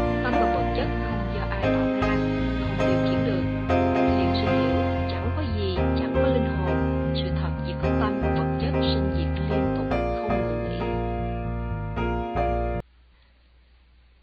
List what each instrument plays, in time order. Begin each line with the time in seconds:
Already playing: string section D3 A#3 F4, upright piano A#3 D4 F4 D5
0.07 picked electric bass A#1
0.32 picked electric bass C2, upright piano A#3 D4 F4 D5
0.58 picked electric bass A#1
0.84 picked electric bass A#1
1.11 picked electric bass A#1
1.36 picked electric bass A#1
1.62 picked electric bass G#1, string section C3 G#3 D#4, upright piano C4 D#4 G#4 D#5
2.01 picked electric bass G#1, upright piano C4 D#4 G#4 D#5
2.14 picked electric bass G#1
2.39 picked electric bass A#1
2.65 picked electric bass G#1
2.79 upright piano C4 D#4 G#4 D#5
2.91 picked electric bass G#1
3.17 picked electric bass G#1
3.43 picked electric bass G#1
3.69 picked electric bass F1, upright piano C3 C4 F4 G#4 D#5, string section D#3 F4
3.95 upright piano C4 F4 G#4 D#5
4.08 picked electric bass F1
4.21 picked electric bass F1
4.46 picked electric bass G1, upright piano C4 F4 G#4 F5
4.73 picked electric bass F1
4.98 picked electric bass F1
5.24 picked electric bass F1
5.50 picked electric bass F1
5.76 picked electric bass D#2, upright piano A#2 C4 G4 A#4 D#5
6.14 picked electric bass D#2, upright piano C4 G4 A#4 C5
6.28 picked electric bass D#2
6.54 picked electric bass D#2
6.66 upright piano C4 G4 A#4 D#5
6.80 picked electric bass D#2
7.05 picked electric bass D#2
7.30 picked electric bass D#2
7.57 picked electric bass D2
7.82 picked electric bass D#2, upright piano A#2 C4 G4 A#4 D#5
8.21 picked electric bass D#2, upright piano C4 G4 A#4 D#5
8.35 picked electric bass D#2
8.60 picked electric bass D#2
8.73 upright piano C4 G4 A#4 D#5
8.86 picked electric bass D#2
9.13 picked electric bass D#2
9.38 picked electric bass D#2
9.50 upright piano C4 G4 A#4 D#5
9.64 picked electric bass G#1
9.90 picked electric bass A#1, upright piano A#3 F4 G#4 D5
10.29 picked electric bass A#1, upright piano A#3 F4 G#4 D5
10.42 picked electric bass A#1
10.67 picked electric bass A#1
10.80 upright piano A#3 F4 G#4 A#4
10.93 picked electric bass A#1
11.19 picked electric bass A#1
11.45 picked electric bass A#1
11.71 picked electric bass G#1
11.96 picked electric bass A#1, upright piano A#3 F4 G#4 A#4
12.35 picked electric bass A#1, upright piano A#3 F4 G#4 D5
12.49 picked electric bass A#1
12.74 picked electric bass A#1